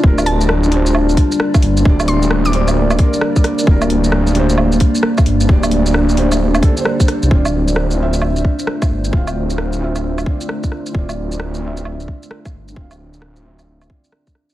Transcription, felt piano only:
X:1
M:4/4
L:1/16
Q:"Swing 16ths" 1/4=132
K:Dm
V:1 name="Felt piano"
[D,DGB]6 [D,DGc]8- [D,DGc]2 | [D,DGd]6 [D,DGc]4 [D,DGB]6 | [D,DGB]6 [D,DGc]8- [D,DGc]2 | [D,DGd]6 [D,DGc]4 [D,DGA] [D,DGc]4- [D,DGc] |
[D,CFd]6 [D,CFe]8- [D,CFe]2 | [D,CFf]6 [D,CFe]4 [D,CFd]6 | [D,CFd]6 [D,CFe]8- [D,CFe]2 | [D,CFf]6 [D,CFe]4 [D,CFd]6 |]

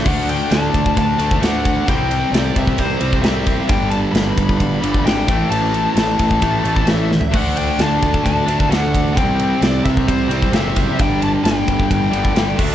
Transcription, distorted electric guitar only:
X:1
M:4/4
L:1/8
Q:1/4=132
K:Dmix
V:1 name="Distorted electric guitar" clef=bass
[D,A,D]4- [D,A,D] [D,A,D] [D,A,D]2 | [C,G,C]4- [C,G,C] [C,G,C] [C,G,C]2 | [G,,D,G,]4- [G,,D,G,] [G,,D,G,] [G,,D,G,] [A,,E,A,]- | [A,,E,A,]4 [A,,E,A,] [A,,E,A,]2 z |
[D,A,D]4- [D,A,D] [D,A,D] [D,A,D]2 | [C,G,C]4- [C,G,C] [C,G,C] [C,G,C]2 | [G,,D,G,]4- [G,,D,G,] [G,,D,G,] [G,,D,G,] [D,A,D] |]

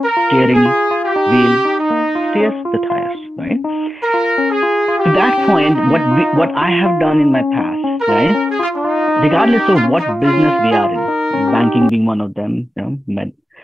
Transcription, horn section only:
X:1
M:4/4
L:1/16
Q:1/4=121
K:Dblyd
V:1 name="Horn section"
B4 A4 G6 E2- | E4 z12 | B4 A4 G6 E2- | E4 z12 |
B4 A F E4- E G3 F2 | E2 F4 A2 B4 G4 |]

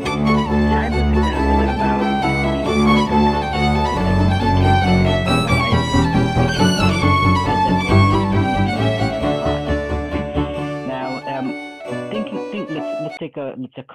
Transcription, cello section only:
X:1
M:3/4
L:1/8
Q:1/4=137
K:D
V:1 name="Cello section" clef=bass
D,,2 D,,2 D,,2 | C,,2 C,,2 C,,2 | D,,2 D,,2 D,,2 | F,,2 F,,2 F,,2 |
E,, E,, E,, E,, E,, E,, | F,, F,, F,, F,, F,, F,, | G,, G,, G,, G,, A,, A,, | D, D, D, D, D, D, |
D,2 z4 | B,,2 z4 |]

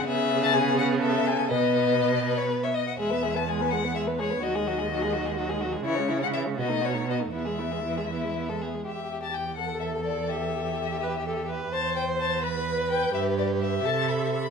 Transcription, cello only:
X:1
M:6/8
L:1/8
Q:3/8=83
K:E
V:1 name="Cello" clef=bass
C,6 | B,,4- B,, z | E,,6 | D,,6 |
C,3 B,,3 | E,,4- E,, z | [K:Em] E,,6- | E,,6 |
E,,6 | G,,3 C,3 |]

